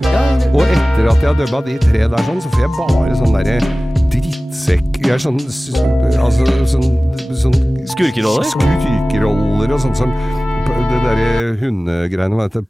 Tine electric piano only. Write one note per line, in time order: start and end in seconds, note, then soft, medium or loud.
0.01 2.84 C3 medium
0.01 2.85 C4 medium
0.01 2.86 A#4 medium
0.06 0.12 D#5 medium
0.13 2.90 E5 medium
2.18 2.52 A5 medium
2.54 2.72 C6 medium
2.74 3.07 A#5 medium
2.87 5.70 D3 medium
2.87 5.71 C4 medium
2.87 5.72 F4 medium
2.93 5.73 E5 medium
5.72 8.55 C3 medium
5.72 8.56 C4 medium
5.72 8.57 A#4 medium
5.78 5.83 D#5 medium
5.84 8.61 E5 loud
7.90 8.23 A5 medium
8.25 8.43 C6 medium
8.45 8.79 A#5 medium
8.55 11.40 D3 medium
8.55 11.40 C4 medium
8.62 11.40 F4 medium
8.62 11.40 E5 medium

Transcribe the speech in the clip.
ja skal- Og etter at jeg har dubba de tre der sånn, så får jeg bare sånn derre drittsekk Jeg er sånn Altså sånn, sånn Skurkeroller? Skurkeroller og sånn som Det derre hundegreiene hva heter det?